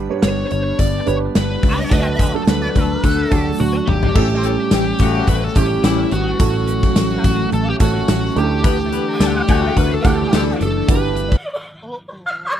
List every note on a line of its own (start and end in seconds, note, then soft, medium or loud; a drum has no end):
0.00 0.47 G2 medium
0.00 1.89 G3 medium
0.00 0.09 B3 medium
0.00 1.88 B3 medium
0.00 0.10 D4 medium
0.00 1.89 D4 medium
0.00 0.10 G4 medium
0.00 1.07 B4 loud
0.09 0.99 B3 medium
0.09 1.00 D4 medium
0.09 1.00 G4 medium
0.09 1.00 C#5 medium
0.23 0.43 G1 loud
0.23 0.49 C#5 loud
0.23 snare loud
0.23 closed hi-hat medium
0.51 0.72 G1 medium
0.51 0.79 C#5 medium
0.51 closed hi-hat medium
0.79 0.99 G1 loud
0.79 1.08 D5 loud
0.79 kick medium
0.79 closed hi-hat medium
1.06 1.28 G1 loud
1.06 1.84 B3 medium
1.06 1.85 D4 medium
1.06 1.85 G4 medium
1.06 1.85 B4 medium
1.06 1.16 C#5 loud
1.06 closed hi-hat medium
1.35 1.56 G1 loud
1.35 1.76 B4 loud
1.35 snare loud
1.35 closed hi-hat medium
1.63 1.83 C#2 medium
1.63 kick loud
1.63 open hi-hat medium
1.90 2.32 D2 medium
1.90 2.71 D3 medium
1.90 4.13 F#3 medium
1.90 2.30 A3 medium
1.90 4.13 A3 medium
1.90 2.31 D4 medium
1.90 4.13 D4 medium
1.90 2.31 F#4 medium
1.90 2.31 A4 medium
1.90 2.32 B4 loud
1.90 kick loud
1.90 closed hi-hat medium
2.19 kick medium
2.19 closed hi-hat medium
2.34 3.24 A3 medium
2.34 3.24 D4 medium
2.34 3.24 F#4 medium
2.34 3.24 A4 medium
2.34 2.41 A4 medium
2.47 2.68 D2 loud
2.47 3.05 B4 medium
2.47 snare loud
2.47 closed hi-hat medium
2.75 2.96 D2 loud
2.75 kick medium
2.75 closed hi-hat medium
3.04 3.24 D2 loud
3.04 3.57 A4 medium
3.04 kick medium
3.04 closed hi-hat medium
3.30 3.52 D2 loud
3.30 4.09 A3 medium
3.30 4.09 D4 medium
3.30 4.10 F#4 medium
3.30 4.10 A4 medium
3.30 kick medium
3.30 closed hi-hat medium
3.60 3.80 D2 medium
3.60 3.88 F#4 medium
3.60 high tom medium
3.88 4.08 G#1 loud
3.88 5.32 G4 medium
3.88 mid tom medium
4.03 floor tom medium
4.15 4.56 A1 loud
4.15 4.96 A2 medium
4.15 4.28 E3 loud
4.15 6.38 G3 medium
4.15 5.19 A3 medium
4.15 10.85 A3 medium
4.15 5.19 C#4 medium
4.15 4.28 C#4 loud
4.15 8.32 C#4 medium
4.15 5.20 E4 medium
4.15 5.20 G4 medium
4.15 4.28 A4 loud
4.15 kick loud
4.15 crash medium
4.43 4.56 E3 medium
4.43 4.56 C#4 medium
4.43 4.56 A4 medium
4.43 closed hi-hat medium
4.71 4.92 A1 loud
4.71 4.84 E3 medium
4.71 4.84 C#4 medium
4.71 4.84 G4 loud
4.71 snare loud
4.71 closed hi-hat loud
4.71 tambourine medium
4.99 5.20 A1 medium
4.99 5.52 C#3 loud
4.99 5.53 A3 loud
4.99 5.53 F#4 loud
4.99 kick medium
4.99 closed hi-hat medium
5.27 5.48 A1 loud
5.27 5.44 B4 medium
5.27 kick medium
5.27 closed hi-hat medium
5.44 5.57 A4 medium
5.55 5.76 A1 medium
5.55 6.34 A3 medium
5.55 6.34 C#4 medium
5.55 6.34 E4 medium
5.55 5.84 G4 medium
5.55 6.34 G4 medium
5.55 kick loud
5.55 closed hi-hat medium
5.84 6.04 A1 loud
5.84 6.06 E3 loud
5.84 6.06 C#4 loud
5.84 6.12 E4 medium
5.84 6.06 G4 loud
5.84 snare loud
5.84 closed hi-hat medium
5.84 tambourine medium
6.11 6.32 G#1 loud
6.11 7.48 F#4 medium
6.11 closed hi-hat medium
6.39 6.80 A1 loud
6.39 7.20 A2 medium
6.39 8.34 F#3 medium
6.39 7.44 A3 medium
6.39 7.43 C#4 medium
6.39 7.44 F#4 medium
6.39 7.44 A4 medium
6.39 kick loud
6.39 closed hi-hat medium
6.68 closed hi-hat medium
6.83 kick medium
6.96 7.16 A1 loud
6.96 snare loud
6.96 closed hi-hat medium
6.96 tambourine medium
7.24 7.44 A1 loud
7.24 kick medium
7.24 closed hi-hat medium
7.52 7.73 A1 loud
7.52 7.69 A4 medium
7.52 closed hi-hat medium
7.70 7.75 G4 medium
7.80 8.01 A1 loud
7.80 8.34 A3 medium
7.80 8.36 C#4 medium
7.80 8.36 F#4 medium
7.80 8.08 F#4 medium
7.80 8.37 A4 medium
7.80 kick loud
7.80 closed hi-hat medium
8.08 8.29 A1 medium
8.08 8.35 F#4 medium
8.08 snare loud
8.08 closed hi-hat medium
8.08 tambourine medium
8.36 8.97 D2 loud
8.36 9.16 D3 medium
8.36 10.86 E3 medium
8.36 9.40 A3 medium
8.36 9.40 D4 medium
8.36 11.38 D4 medium
8.36 9.40 E4 medium
8.36 8.44 G4 medium
8.36 9.78 G4 loud
8.36 closed hi-hat medium
8.43 9.44 A4 medium
8.64 8.76 B3 loud
8.64 8.76 G4 loud
8.64 8.76 B4 loud
8.64 kick loud
8.64 closed hi-hat medium
8.92 9.05 B3 medium
8.92 9.05 G4 medium
8.92 9.05 B4 medium
8.92 closed hi-hat medium
9.20 9.41 D2 loud
9.20 9.33 E3 medium
9.20 9.33 D4 medium
9.20 9.33 A4 loud
9.20 snare loud
9.20 closed hi-hat medium
9.20 tambourine medium
9.48 9.69 D2 medium
9.48 10.01 D3 loud
9.48 10.01 A3 loud
9.48 10.01 F#4 loud
9.48 kick medium
9.48 closed hi-hat medium
9.77 9.97 D2 loud
9.77 9.94 B4 medium
9.77 kick medium
9.77 closed hi-hat medium
9.94 10.06 A4 medium
10.04 10.25 D2 loud
10.04 10.82 A3 medium
10.04 10.82 D4 medium
10.04 10.82 E4 medium
10.04 10.33 G4 medium
10.04 10.83 A4 medium
10.04 kick loud
10.04 closed hi-hat medium
10.32 10.53 D2 loud
10.32 10.55 E3 loud
10.32 10.55 D4 loud
10.32 10.42 G4 medium
10.32 10.55 A4 loud
10.32 snare loud
10.32 closed hi-hat medium
10.32 tambourine medium
10.61 10.81 F#1 medium
10.61 10.90 A4 loud
10.61 closed hi-hat medium
10.88 11.29 G1 loud
10.88 11.38 G2 medium
10.88 11.38 G3 medium
10.88 11.38 B3 medium
10.88 11.38 D4 medium
10.88 11.38 E4 medium
10.88 10.96 F#4 medium
10.88 11.38 A4 medium
10.88 11.38 B4 medium
10.88 11.38 B4 loud
10.88 kick loud
10.88 closed hi-hat medium
10.96 11.38 G4 medium
11.16 closed hi-hat medium
11.32 kick medium